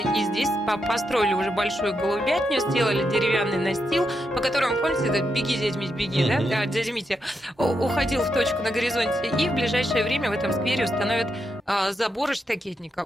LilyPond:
<<
  \new Staff \with { instrumentName = "Grand piano" } { \time 4/4 \key des \major \tempo 4 = 103 \tuplet 3/2 { aes''4 aes''8~ aes''8 f''4 aes''8 f''8 f''8 ees''8 des''8 c''8 } | \tuplet 3/2 { des''8 aes'8 bes'8 c''8 bes'8 aes'8 f'4 des''8~ des''8 c''4 } | \tuplet 3/2 { bes'8 c''8 ees''8~ } ees''2~ ees''16 r8. | r4. f''8 ees''16 des''16 ees''8. f''16 des''8 |
ees''16 f''8 r16 ees''8. des''16 ees''8 f''16 ees''16 f''8 r8 | }
  \new Staff \with { instrumentName = "Grand piano" } { \clef bass \time 4/4 \key des \major <f aes ees'>8 r2. r8 | r8 <c des f>2.~ <c des f>8~ | <c des f>8 <des f c'>2 <des f c'>8 r4 | r4 <ges, f bes>8 r2 r8 |
<f, ees aes>4. r8 <aes, ges c'>2 | }
>>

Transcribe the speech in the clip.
И здесь построили уже большую голубятню, сделали деревянный настил, по которому, помните, это «Беги, дядь Мить, беги», да? Да, дядя Митя, уходил в точку на горизонте, и в ближайшее время в этом сквере установят а, забор из штакетника.